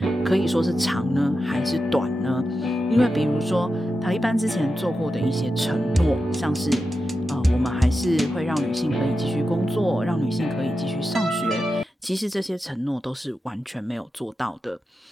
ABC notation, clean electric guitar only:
X:1
M:4/4
L:1/8
Q:"Swing 16ths" 1/4=81
K:G
V:1 name="Clean electric guitar"
[G,,F,B,D]4 [G,,F,B,D]3 [F,B,D] | [_B,,=F,A,D]4 [B,,F,A,D]3 [F,A,D] | [G,,F,B,D]4 [G,,F,B,D]3 [F,B,D] | [_B,,=F,A,D]4 [B,,F,A,D]3 [F,A,D] |]